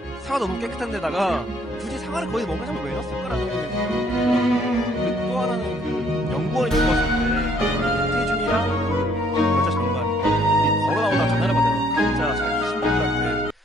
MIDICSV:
0, 0, Header, 1, 10, 480
1, 0, Start_track
1, 0, Tempo, 407886
1, 41, Time_signature, 4, 2, 24, 8
1, 5320, Tempo, 439239
1, 12040, Tempo, 429492
1, 15208, End_track
2, 0, Start_track
2, 0, Title_t, "Flute section"
2, 0, Program_c, 0, 73
2, 7706, Note_on_c, 0, 90, 95
2, 8393, Note_off_c, 0, 90, 0
2, 8426, Note_on_c, 0, 89, 76
2, 8492, Note_off_c, 0, 89, 0
2, 8670, Note_on_c, 0, 87, 74
2, 8735, Note_off_c, 0, 87, 0
2, 8917, Note_on_c, 0, 89, 95
2, 9622, Note_off_c, 0, 89, 0
2, 9642, Note_on_c, 0, 87, 82
2, 9707, Note_off_c, 0, 87, 0
2, 9882, Note_on_c, 0, 85, 71
2, 10108, Note_on_c, 0, 83, 71
2, 10116, Note_off_c, 0, 85, 0
2, 10174, Note_off_c, 0, 83, 0
2, 10353, Note_on_c, 0, 82, 80
2, 10581, Note_on_c, 0, 85, 92
2, 10591, Note_off_c, 0, 82, 0
2, 11059, Note_on_c, 0, 83, 75
2, 11068, Note_off_c, 0, 85, 0
2, 11311, Note_off_c, 0, 83, 0
2, 11314, Note_on_c, 0, 82, 78
2, 11545, Note_off_c, 0, 82, 0
2, 11558, Note_on_c, 0, 82, 97
2, 12268, Note_off_c, 0, 82, 0
2, 12289, Note_on_c, 0, 92, 77
2, 12531, Note_off_c, 0, 92, 0
2, 12531, Note_on_c, 0, 91, 86
2, 12771, Note_on_c, 0, 82, 96
2, 12773, Note_off_c, 0, 91, 0
2, 13485, Note_on_c, 0, 92, 89
2, 13492, Note_off_c, 0, 82, 0
2, 13552, Note_off_c, 0, 92, 0
2, 13744, Note_on_c, 0, 90, 77
2, 13971, Note_off_c, 0, 90, 0
2, 13972, Note_on_c, 0, 89, 86
2, 14209, Note_off_c, 0, 89, 0
2, 14212, Note_on_c, 0, 87, 77
2, 14443, Note_on_c, 0, 90, 77
2, 14448, Note_off_c, 0, 87, 0
2, 14912, Note_off_c, 0, 90, 0
2, 14929, Note_on_c, 0, 89, 74
2, 15165, Note_off_c, 0, 89, 0
2, 15174, Note_on_c, 0, 87, 84
2, 15208, Note_off_c, 0, 87, 0
2, 15208, End_track
3, 0, Start_track
3, 0, Title_t, "Violin section"
3, 0, Program_c, 1, 48
3, 32, Note_on_c, 1, 73, 36
3, 279, Note_off_c, 1, 73, 0
3, 296, Note_on_c, 1, 73, 36
3, 503, Note_off_c, 1, 73, 0
3, 517, Note_on_c, 1, 73, 40
3, 752, Note_off_c, 1, 73, 0
3, 766, Note_on_c, 1, 73, 32
3, 989, Note_off_c, 1, 73, 0
3, 1003, Note_on_c, 1, 73, 41
3, 1235, Note_off_c, 1, 73, 0
3, 1249, Note_on_c, 1, 73, 38
3, 1477, Note_off_c, 1, 73, 0
3, 1491, Note_on_c, 1, 73, 36
3, 1719, Note_off_c, 1, 73, 0
3, 1733, Note_on_c, 1, 73, 37
3, 1963, Note_on_c, 1, 72, 39
3, 1968, Note_off_c, 1, 73, 0
3, 2202, Note_off_c, 1, 72, 0
3, 2216, Note_on_c, 1, 72, 39
3, 2432, Note_off_c, 1, 72, 0
3, 2446, Note_on_c, 1, 72, 42
3, 2660, Note_off_c, 1, 72, 0
3, 2674, Note_on_c, 1, 72, 43
3, 2909, Note_off_c, 1, 72, 0
3, 2923, Note_on_c, 1, 72, 44
3, 3153, Note_off_c, 1, 72, 0
3, 3167, Note_on_c, 1, 72, 46
3, 3370, Note_off_c, 1, 72, 0
3, 3385, Note_on_c, 1, 72, 51
3, 3618, Note_off_c, 1, 72, 0
3, 3632, Note_on_c, 1, 72, 52
3, 3867, Note_off_c, 1, 72, 0
3, 3871, Note_on_c, 1, 75, 58
3, 4091, Note_off_c, 1, 75, 0
3, 4105, Note_on_c, 1, 75, 59
3, 4338, Note_off_c, 1, 75, 0
3, 4359, Note_on_c, 1, 75, 67
3, 4568, Note_off_c, 1, 75, 0
3, 4582, Note_on_c, 1, 75, 50
3, 4790, Note_off_c, 1, 75, 0
3, 4804, Note_on_c, 1, 75, 63
3, 5046, Note_off_c, 1, 75, 0
3, 5060, Note_on_c, 1, 75, 57
3, 5309, Note_on_c, 1, 74, 57
3, 5310, Note_off_c, 1, 75, 0
3, 5528, Note_off_c, 1, 74, 0
3, 5541, Note_on_c, 1, 74, 51
3, 5774, Note_on_c, 1, 75, 52
3, 5780, Note_off_c, 1, 74, 0
3, 6009, Note_off_c, 1, 75, 0
3, 6023, Note_on_c, 1, 75, 42
3, 6246, Note_off_c, 1, 75, 0
3, 6259, Note_on_c, 1, 75, 50
3, 6487, Note_off_c, 1, 75, 0
3, 6500, Note_on_c, 1, 75, 38
3, 6728, Note_off_c, 1, 75, 0
3, 6742, Note_on_c, 1, 75, 40
3, 6979, Note_off_c, 1, 75, 0
3, 6993, Note_on_c, 1, 75, 39
3, 7217, Note_off_c, 1, 75, 0
3, 7230, Note_on_c, 1, 75, 42
3, 7461, Note_off_c, 1, 75, 0
3, 7474, Note_on_c, 1, 75, 42
3, 7697, Note_off_c, 1, 75, 0
3, 7710, Note_on_c, 1, 75, 67
3, 7938, Note_off_c, 1, 75, 0
3, 8681, Note_on_c, 1, 74, 62
3, 8905, Note_off_c, 1, 74, 0
3, 9634, Note_on_c, 1, 70, 58
3, 9859, Note_off_c, 1, 70, 0
3, 10588, Note_on_c, 1, 70, 65
3, 10815, Note_off_c, 1, 70, 0
3, 11563, Note_on_c, 1, 71, 60
3, 11787, Note_off_c, 1, 71, 0
3, 12524, Note_on_c, 1, 73, 61
3, 12752, Note_off_c, 1, 73, 0
3, 13506, Note_on_c, 1, 68, 65
3, 13721, Note_off_c, 1, 68, 0
3, 14453, Note_on_c, 1, 68, 62
3, 14671, Note_off_c, 1, 68, 0
3, 15208, End_track
4, 0, Start_track
4, 0, Title_t, "Violin section"
4, 0, Program_c, 2, 48
4, 45, Note_on_c, 2, 68, 35
4, 274, Note_off_c, 2, 68, 0
4, 288, Note_on_c, 2, 68, 29
4, 515, Note_off_c, 2, 68, 0
4, 529, Note_on_c, 2, 68, 38
4, 770, Note_off_c, 2, 68, 0
4, 784, Note_on_c, 2, 68, 36
4, 1011, Note_off_c, 2, 68, 0
4, 1025, Note_on_c, 2, 68, 37
4, 1257, Note_off_c, 2, 68, 0
4, 1269, Note_on_c, 2, 68, 35
4, 1491, Note_off_c, 2, 68, 0
4, 1505, Note_on_c, 2, 68, 35
4, 1725, Note_off_c, 2, 68, 0
4, 1739, Note_on_c, 2, 68, 36
4, 1946, Note_off_c, 2, 68, 0
4, 1960, Note_on_c, 2, 68, 38
4, 2185, Note_off_c, 2, 68, 0
4, 2199, Note_on_c, 2, 68, 35
4, 2431, Note_off_c, 2, 68, 0
4, 2445, Note_on_c, 2, 68, 48
4, 2667, Note_off_c, 2, 68, 0
4, 2681, Note_on_c, 2, 68, 41
4, 2900, Note_off_c, 2, 68, 0
4, 2914, Note_on_c, 2, 68, 48
4, 3144, Note_off_c, 2, 68, 0
4, 3159, Note_on_c, 2, 68, 43
4, 3396, Note_off_c, 2, 68, 0
4, 3411, Note_on_c, 2, 68, 46
4, 3619, Note_off_c, 2, 68, 0
4, 3633, Note_on_c, 2, 68, 45
4, 3866, Note_on_c, 2, 71, 50
4, 3867, Note_off_c, 2, 68, 0
4, 4081, Note_off_c, 2, 71, 0
4, 4095, Note_on_c, 2, 71, 51
4, 4325, Note_off_c, 2, 71, 0
4, 4339, Note_on_c, 2, 71, 63
4, 4572, Note_off_c, 2, 71, 0
4, 4587, Note_on_c, 2, 71, 59
4, 4802, Note_off_c, 2, 71, 0
4, 4816, Note_on_c, 2, 71, 61
4, 5048, Note_off_c, 2, 71, 0
4, 5062, Note_on_c, 2, 71, 55
4, 5291, Note_off_c, 2, 71, 0
4, 5305, Note_on_c, 2, 71, 54
4, 5538, Note_off_c, 2, 71, 0
4, 5551, Note_on_c, 2, 71, 47
4, 5781, Note_on_c, 2, 70, 50
4, 5785, Note_off_c, 2, 71, 0
4, 6015, Note_off_c, 2, 70, 0
4, 6028, Note_on_c, 2, 70, 39
4, 6245, Note_off_c, 2, 70, 0
4, 6258, Note_on_c, 2, 70, 51
4, 6492, Note_off_c, 2, 70, 0
4, 6505, Note_on_c, 2, 70, 41
4, 6724, Note_off_c, 2, 70, 0
4, 6737, Note_on_c, 2, 70, 45
4, 6959, Note_off_c, 2, 70, 0
4, 6972, Note_on_c, 2, 70, 40
4, 7205, Note_off_c, 2, 70, 0
4, 7218, Note_on_c, 2, 70, 36
4, 7445, Note_off_c, 2, 70, 0
4, 7458, Note_on_c, 2, 70, 46
4, 7695, Note_on_c, 2, 78, 71
4, 7700, Note_off_c, 2, 70, 0
4, 8388, Note_off_c, 2, 78, 0
4, 8434, Note_on_c, 2, 77, 69
4, 8672, Note_off_c, 2, 77, 0
4, 8672, Note_on_c, 2, 75, 86
4, 8912, Note_off_c, 2, 75, 0
4, 8921, Note_on_c, 2, 77, 77
4, 9625, Note_off_c, 2, 77, 0
4, 9636, Note_on_c, 2, 75, 67
4, 9877, Note_off_c, 2, 75, 0
4, 9878, Note_on_c, 2, 73, 63
4, 10119, Note_off_c, 2, 73, 0
4, 10119, Note_on_c, 2, 71, 77
4, 10206, Note_off_c, 2, 71, 0
4, 10364, Note_on_c, 2, 70, 70
4, 10596, Note_off_c, 2, 70, 0
4, 10606, Note_on_c, 2, 73, 76
4, 11078, Note_on_c, 2, 71, 65
4, 11081, Note_off_c, 2, 73, 0
4, 11316, Note_off_c, 2, 71, 0
4, 11320, Note_on_c, 2, 70, 69
4, 11553, Note_on_c, 2, 82, 83
4, 11560, Note_off_c, 2, 70, 0
4, 12270, Note_on_c, 2, 80, 65
4, 12281, Note_off_c, 2, 82, 0
4, 12517, Note_off_c, 2, 80, 0
4, 12518, Note_on_c, 2, 79, 76
4, 12765, Note_on_c, 2, 82, 75
4, 12766, Note_off_c, 2, 79, 0
4, 13489, Note_off_c, 2, 82, 0
4, 13497, Note_on_c, 2, 80, 71
4, 13733, Note_off_c, 2, 80, 0
4, 13734, Note_on_c, 2, 78, 70
4, 13966, Note_off_c, 2, 78, 0
4, 13981, Note_on_c, 2, 77, 88
4, 14214, Note_off_c, 2, 77, 0
4, 14216, Note_on_c, 2, 75, 73
4, 14451, Note_off_c, 2, 75, 0
4, 14455, Note_on_c, 2, 78, 80
4, 14918, Note_off_c, 2, 78, 0
4, 14925, Note_on_c, 2, 77, 69
4, 15163, Note_off_c, 2, 77, 0
4, 15171, Note_on_c, 2, 75, 68
4, 15208, Note_off_c, 2, 75, 0
4, 15208, End_track
5, 0, Start_track
5, 0, Title_t, "Viola section"
5, 0, Program_c, 3, 48
5, 53, Note_on_c, 3, 65, 40
5, 276, Note_off_c, 3, 65, 0
5, 290, Note_on_c, 3, 65, 33
5, 518, Note_off_c, 3, 65, 0
5, 532, Note_on_c, 3, 65, 33
5, 753, Note_off_c, 3, 65, 0
5, 767, Note_on_c, 3, 65, 33
5, 1001, Note_off_c, 3, 65, 0
5, 1015, Note_on_c, 3, 65, 36
5, 1244, Note_off_c, 3, 65, 0
5, 1258, Note_on_c, 3, 65, 37
5, 1482, Note_off_c, 3, 65, 0
5, 1496, Note_on_c, 3, 65, 35
5, 1720, Note_off_c, 3, 65, 0
5, 1734, Note_on_c, 3, 65, 35
5, 1965, Note_on_c, 3, 63, 44
5, 1968, Note_off_c, 3, 65, 0
5, 2182, Note_off_c, 3, 63, 0
5, 2196, Note_on_c, 3, 63, 44
5, 2439, Note_off_c, 3, 63, 0
5, 2452, Note_on_c, 3, 63, 39
5, 2673, Note_off_c, 3, 63, 0
5, 2687, Note_on_c, 3, 63, 41
5, 2900, Note_off_c, 3, 63, 0
5, 2915, Note_on_c, 3, 63, 48
5, 3144, Note_off_c, 3, 63, 0
5, 3158, Note_on_c, 3, 63, 53
5, 3375, Note_off_c, 3, 63, 0
5, 3389, Note_on_c, 3, 63, 44
5, 3609, Note_off_c, 3, 63, 0
5, 3623, Note_on_c, 3, 63, 49
5, 3862, Note_off_c, 3, 63, 0
5, 3862, Note_on_c, 3, 66, 63
5, 4086, Note_off_c, 3, 66, 0
5, 4100, Note_on_c, 3, 66, 53
5, 4314, Note_off_c, 3, 66, 0
5, 4328, Note_on_c, 3, 66, 56
5, 4554, Note_off_c, 3, 66, 0
5, 4569, Note_on_c, 3, 66, 59
5, 4813, Note_off_c, 3, 66, 0
5, 4815, Note_on_c, 3, 65, 58
5, 5048, Note_off_c, 3, 65, 0
5, 5062, Note_on_c, 3, 65, 55
5, 5311, Note_off_c, 3, 65, 0
5, 5324, Note_on_c, 3, 68, 49
5, 5550, Note_off_c, 3, 68, 0
5, 5563, Note_on_c, 3, 68, 47
5, 5791, Note_off_c, 3, 68, 0
5, 5797, Note_on_c, 3, 66, 50
5, 6016, Note_off_c, 3, 66, 0
5, 6030, Note_on_c, 3, 66, 43
5, 6256, Note_off_c, 3, 66, 0
5, 6269, Note_on_c, 3, 66, 38
5, 6497, Note_off_c, 3, 66, 0
5, 6510, Note_on_c, 3, 66, 47
5, 6740, Note_off_c, 3, 66, 0
5, 6753, Note_on_c, 3, 66, 44
5, 6972, Note_off_c, 3, 66, 0
5, 6985, Note_on_c, 3, 66, 38
5, 7212, Note_off_c, 3, 66, 0
5, 7225, Note_on_c, 3, 66, 37
5, 7454, Note_off_c, 3, 66, 0
5, 7467, Note_on_c, 3, 66, 38
5, 7705, Note_off_c, 3, 66, 0
5, 7708, Note_on_c, 3, 70, 65
5, 7709, Note_on_c, 3, 63, 63
5, 7937, Note_off_c, 3, 63, 0
5, 7937, Note_off_c, 3, 70, 0
5, 8679, Note_on_c, 3, 56, 61
5, 8682, Note_on_c, 3, 68, 59
5, 8904, Note_off_c, 3, 56, 0
5, 8905, Note_off_c, 3, 68, 0
5, 9641, Note_on_c, 3, 63, 60
5, 9645, Note_on_c, 3, 58, 60
5, 9863, Note_off_c, 3, 63, 0
5, 9865, Note_off_c, 3, 58, 0
5, 10600, Note_on_c, 3, 58, 53
5, 10601, Note_on_c, 3, 63, 59
5, 10822, Note_off_c, 3, 58, 0
5, 10822, Note_off_c, 3, 63, 0
5, 11566, Note_on_c, 3, 63, 63
5, 11567, Note_on_c, 3, 56, 60
5, 11788, Note_off_c, 3, 63, 0
5, 11789, Note_off_c, 3, 56, 0
5, 12530, Note_on_c, 3, 55, 57
5, 12534, Note_on_c, 3, 61, 60
5, 12756, Note_off_c, 3, 55, 0
5, 12757, Note_off_c, 3, 61, 0
5, 13487, Note_on_c, 3, 56, 69
5, 13490, Note_on_c, 3, 63, 62
5, 13711, Note_off_c, 3, 56, 0
5, 13713, Note_off_c, 3, 63, 0
5, 14448, Note_on_c, 3, 63, 60
5, 14453, Note_on_c, 3, 56, 60
5, 14669, Note_off_c, 3, 63, 0
5, 14671, Note_off_c, 3, 56, 0
5, 15208, End_track
6, 0, Start_track
6, 0, Title_t, "French horn section"
6, 0, Program_c, 4, 60
6, 7716, Note_on_c, 4, 63, 67
6, 7717, Note_on_c, 4, 58, 61
6, 8639, Note_off_c, 4, 58, 0
6, 8639, Note_off_c, 4, 63, 0
6, 8685, Note_on_c, 4, 56, 66
6, 8687, Note_on_c, 4, 62, 65
6, 9634, Note_on_c, 4, 58, 62
6, 9640, Note_on_c, 4, 63, 68
6, 9641, Note_off_c, 4, 56, 0
6, 9643, Note_off_c, 4, 62, 0
6, 11527, Note_off_c, 4, 63, 0
6, 11555, Note_on_c, 4, 59, 61
6, 11557, Note_on_c, 4, 63, 59
6, 11562, Note_off_c, 4, 58, 0
6, 12505, Note_off_c, 4, 59, 0
6, 12507, Note_off_c, 4, 63, 0
6, 12531, Note_on_c, 4, 55, 57
6, 12535, Note_on_c, 4, 61, 58
6, 13474, Note_off_c, 4, 55, 0
6, 13495, Note_off_c, 4, 61, 0
6, 13499, Note_on_c, 4, 56, 66
6, 13501, Note_on_c, 4, 63, 70
6, 15208, Note_off_c, 4, 56, 0
6, 15208, Note_off_c, 4, 63, 0
6, 15208, End_track
7, 0, Start_track
7, 0, Title_t, "Cello section"
7, 0, Program_c, 5, 48
7, 535, Note_on_c, 5, 58, 53
7, 760, Note_off_c, 5, 58, 0
7, 785, Note_on_c, 5, 60, 45
7, 1020, Note_on_c, 5, 61, 62
7, 1023, Note_off_c, 5, 60, 0
7, 1114, Note_off_c, 5, 61, 0
7, 1262, Note_on_c, 5, 60, 53
7, 1356, Note_off_c, 5, 60, 0
7, 1496, Note_on_c, 5, 58, 58
7, 1590, Note_off_c, 5, 58, 0
7, 1736, Note_on_c, 5, 56, 55
7, 1830, Note_off_c, 5, 56, 0
7, 1972, Note_on_c, 5, 54, 54
7, 3837, Note_off_c, 5, 54, 0
7, 4344, Note_on_c, 5, 56, 84
7, 4567, Note_off_c, 5, 56, 0
7, 4582, Note_on_c, 5, 58, 75
7, 4817, Note_on_c, 5, 59, 94
7, 4825, Note_off_c, 5, 58, 0
7, 5537, Note_off_c, 5, 59, 0
7, 5551, Note_on_c, 5, 58, 78
7, 5789, Note_off_c, 5, 58, 0
7, 5792, Note_on_c, 5, 54, 64
7, 7225, Note_off_c, 5, 54, 0
7, 7714, Note_on_c, 5, 39, 69
7, 8119, Note_off_c, 5, 39, 0
7, 8684, Note_on_c, 5, 41, 71
7, 9084, Note_off_c, 5, 41, 0
7, 9637, Note_on_c, 5, 42, 65
7, 10038, Note_off_c, 5, 42, 0
7, 10598, Note_on_c, 5, 42, 70
7, 10997, Note_off_c, 5, 42, 0
7, 11560, Note_on_c, 5, 44, 68
7, 11961, Note_off_c, 5, 44, 0
7, 12528, Note_on_c, 5, 46, 65
7, 12932, Note_off_c, 5, 46, 0
7, 13492, Note_on_c, 5, 47, 61
7, 13889, Note_off_c, 5, 47, 0
7, 14450, Note_on_c, 5, 47, 64
7, 14845, Note_off_c, 5, 47, 0
7, 15208, End_track
8, 0, Start_track
8, 0, Title_t, "Timpani"
8, 0, Program_c, 6, 47
8, 5786, Note_on_c, 6, 51, 27
8, 5857, Note_off_c, 6, 51, 0
8, 5870, Note_on_c, 6, 51, 28
8, 5940, Note_off_c, 6, 51, 0
8, 5953, Note_on_c, 6, 51, 30
8, 6026, Note_off_c, 6, 51, 0
8, 6040, Note_on_c, 6, 51, 27
8, 6100, Note_off_c, 6, 51, 0
8, 6113, Note_on_c, 6, 51, 31
8, 6180, Note_off_c, 6, 51, 0
8, 6193, Note_on_c, 6, 51, 36
8, 6265, Note_off_c, 6, 51, 0
8, 6278, Note_on_c, 6, 51, 38
8, 6345, Note_off_c, 6, 51, 0
8, 6358, Note_on_c, 6, 51, 34
8, 6430, Note_off_c, 6, 51, 0
8, 6444, Note_on_c, 6, 51, 37
8, 6509, Note_off_c, 6, 51, 0
8, 6523, Note_on_c, 6, 51, 43
8, 6594, Note_off_c, 6, 51, 0
8, 6607, Note_on_c, 6, 51, 41
8, 6680, Note_off_c, 6, 51, 0
8, 6693, Note_on_c, 6, 51, 43
8, 6758, Note_off_c, 6, 51, 0
8, 6772, Note_on_c, 6, 51, 48
8, 6843, Note_off_c, 6, 51, 0
8, 6856, Note_on_c, 6, 51, 50
8, 6926, Note_off_c, 6, 51, 0
8, 6939, Note_on_c, 6, 51, 47
8, 7015, Note_off_c, 6, 51, 0
8, 7030, Note_on_c, 6, 51, 61
8, 7091, Note_off_c, 6, 51, 0
8, 7104, Note_on_c, 6, 51, 61
8, 7176, Note_off_c, 6, 51, 0
8, 7189, Note_on_c, 6, 51, 67
8, 7256, Note_off_c, 6, 51, 0
8, 7270, Note_on_c, 6, 51, 60
8, 7327, Note_off_c, 6, 51, 0
8, 7340, Note_on_c, 6, 51, 67
8, 7410, Note_off_c, 6, 51, 0
8, 7423, Note_on_c, 6, 51, 72
8, 7496, Note_off_c, 6, 51, 0
8, 7509, Note_on_c, 6, 51, 65
8, 7582, Note_off_c, 6, 51, 0
8, 7596, Note_on_c, 6, 51, 70
8, 7673, Note_off_c, 6, 51, 0
8, 12533, Note_on_c, 6, 46, 61
8, 13210, Note_off_c, 6, 46, 0
8, 15208, End_track
9, 0, Start_track
9, 0, Title_t, "Double bass section"
9, 0, Program_c, 7, 48
9, 48, Note_on_c, 7, 37, 48
9, 143, Note_off_c, 7, 37, 0
9, 292, Note_on_c, 7, 37, 34
9, 386, Note_off_c, 7, 37, 0
9, 537, Note_on_c, 7, 37, 35
9, 631, Note_off_c, 7, 37, 0
9, 778, Note_on_c, 7, 37, 42
9, 872, Note_off_c, 7, 37, 0
9, 1019, Note_on_c, 7, 37, 42
9, 1113, Note_off_c, 7, 37, 0
9, 1255, Note_on_c, 7, 37, 36
9, 1349, Note_off_c, 7, 37, 0
9, 1504, Note_on_c, 7, 37, 43
9, 1598, Note_off_c, 7, 37, 0
9, 1745, Note_on_c, 7, 37, 36
9, 1839, Note_off_c, 7, 37, 0
9, 1982, Note_on_c, 7, 37, 51
9, 2076, Note_off_c, 7, 37, 0
9, 2218, Note_on_c, 7, 37, 41
9, 2312, Note_off_c, 7, 37, 0
9, 2451, Note_on_c, 7, 37, 39
9, 2545, Note_off_c, 7, 37, 0
9, 2687, Note_on_c, 7, 37, 50
9, 2781, Note_off_c, 7, 37, 0
9, 2925, Note_on_c, 7, 37, 55
9, 3019, Note_off_c, 7, 37, 0
9, 3178, Note_on_c, 7, 37, 49
9, 3271, Note_off_c, 7, 37, 0
9, 3413, Note_on_c, 7, 37, 60
9, 3506, Note_off_c, 7, 37, 0
9, 3654, Note_on_c, 7, 37, 58
9, 3746, Note_off_c, 7, 37, 0
9, 3884, Note_on_c, 7, 35, 77
9, 3976, Note_off_c, 7, 35, 0
9, 4116, Note_on_c, 7, 35, 54
9, 4209, Note_off_c, 7, 35, 0
9, 4346, Note_on_c, 7, 35, 60
9, 4440, Note_off_c, 7, 35, 0
9, 4586, Note_on_c, 7, 35, 67
9, 4680, Note_off_c, 7, 35, 0
9, 4826, Note_on_c, 7, 32, 68
9, 4921, Note_off_c, 7, 32, 0
9, 5065, Note_on_c, 7, 32, 61
9, 5159, Note_off_c, 7, 32, 0
9, 5322, Note_on_c, 7, 34, 57
9, 5410, Note_off_c, 7, 34, 0
9, 5550, Note_on_c, 7, 34, 44
9, 5637, Note_off_c, 7, 34, 0
9, 5779, Note_on_c, 7, 39, 64
9, 5866, Note_off_c, 7, 39, 0
9, 6027, Note_on_c, 7, 39, 43
9, 6114, Note_off_c, 7, 39, 0
9, 6268, Note_on_c, 7, 39, 47
9, 6355, Note_off_c, 7, 39, 0
9, 6511, Note_on_c, 7, 39, 43
9, 6599, Note_off_c, 7, 39, 0
9, 6753, Note_on_c, 7, 39, 47
9, 6840, Note_off_c, 7, 39, 0
9, 6996, Note_on_c, 7, 39, 46
9, 7083, Note_off_c, 7, 39, 0
9, 7230, Note_on_c, 7, 39, 45
9, 7317, Note_off_c, 7, 39, 0
9, 7473, Note_on_c, 7, 39, 36
9, 7560, Note_off_c, 7, 39, 0
9, 7710, Note_on_c, 7, 39, 83
9, 8117, Note_off_c, 7, 39, 0
9, 8678, Note_on_c, 7, 29, 70
9, 9081, Note_off_c, 7, 29, 0
9, 9636, Note_on_c, 7, 30, 73
9, 10037, Note_off_c, 7, 30, 0
9, 10596, Note_on_c, 7, 30, 61
9, 10996, Note_off_c, 7, 30, 0
9, 11557, Note_on_c, 7, 32, 78
9, 11959, Note_off_c, 7, 32, 0
9, 12534, Note_on_c, 7, 34, 66
9, 12935, Note_off_c, 7, 34, 0
9, 13496, Note_on_c, 7, 35, 68
9, 13891, Note_off_c, 7, 35, 0
9, 14451, Note_on_c, 7, 35, 67
9, 14846, Note_off_c, 7, 35, 0
9, 15208, End_track
10, 0, Start_track
10, 0, Title_t, "Drums"
10, 7709, Note_on_c, 9, 35, 80
10, 7709, Note_on_c, 9, 49, 63
10, 7818, Note_off_c, 9, 35, 0
10, 7818, Note_off_c, 9, 49, 0
10, 15208, End_track
0, 0, End_of_file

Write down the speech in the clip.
사과도 너무 깨끗한 데다가 굳이 사과를 거기서 먹는 장면 왜 넣었을 거라는 생각이 좀 들더라고요. 그리고 또 하나는 그 연구원이 죽었을 때 이태준이랑 그 여자 장관 둘이 걸어 나오다 전화를 받아요. 각자 자기 신복들한테.